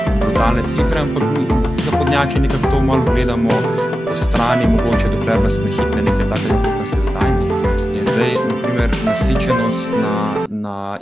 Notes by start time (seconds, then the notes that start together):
Already playing: F3 C4 G4 A4
0.07 C2 F3 A3 G4, kick, low bongo
0.21 D5, high bongo
0.35 D2 D3 A3 C4 F4 C5, kick, closed hi-hat
0.64 high bongo
0.78 D2 D3 C4 F4 B4, kick
0.93 cross-stick, closed hi-hat
1.21 A2 D3 C4 F4 A4, low bongo
1.35 high bongo
1.50 D2 A4, kick, closed hi-hat
1.64 high bongo
1.78 snare, high bongo
1.93 E2 F4, high bongo
2.07 F4, cross-stick, closed hi-hat
2.35 D3 C4 F4, kick, low bongo
2.50 snare, high bongo
2.64 E2 E3 B3 E4 G4 B4, kick, closed hi-hat
2.93 A4, high bongo
3.07 E2 E3 B3 G4 B4, kick
3.21 closed hi-hat
3.50 B2 E3 B3 G4 B4, snare, low bongo
3.64 A4, high bongo
3.78 B4, closed hi-hat
3.93 high bongo
4.07 D5, high bongo
4.22 kick, high bongo
4.36 cross-stick, snare, closed hi-hat
4.50 E5
4.64 F2 E3 B3 G4, kick, low bongo
4.78 D5, high bongo
4.92 G2 D3 B3 D4 G4 D5, kick, closed hi-hat
5.21 high bongo
5.35 G2 D3 B3 G4 B4, kick
5.50 closed hi-hat
5.78 D2 D3 B3 G4 B4, low bongo
5.92 high bongo
6.07 G2 B4, kick, closed hi-hat
6.21 high bongo
6.36 snare, high bongo
6.50 A2 G4, kick, high bongo
6.64 G4, cross-stick, closed hi-hat
6.92 D3 B3 G4, kick, low bongo
7.07 high bongo
7.21 F2 F3 A3 C4 G4 A4, kick, closed hi-hat
7.50 A4, high bongo
7.64 F2 F3 A3 G4 B4, kick
7.78 closed hi-hat
8.07 C3 F3 A3 G4 B4, snare, low bongo
8.21 A4, high bongo
8.36 C5, closed hi-hat
8.50 high bongo
8.64 D5, high bongo
8.79 kick, high bongo
8.93 cross-stick, snare, closed hi-hat
9.07 E5
9.21 C2 F3 A3 G4, kick, low bongo
9.35 D5, high bongo
9.50 D3 A3 F4 C5
9.93 B4
10.36 A4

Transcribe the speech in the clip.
brutalne cifre, ampak mi, zahodnjaki, nekako to malo gledamo po strani, mogoče dokler nas ne hitne nekaj takega, kot nas je zdaj. Ne? In zdaj, naprimer, nasičenost na, na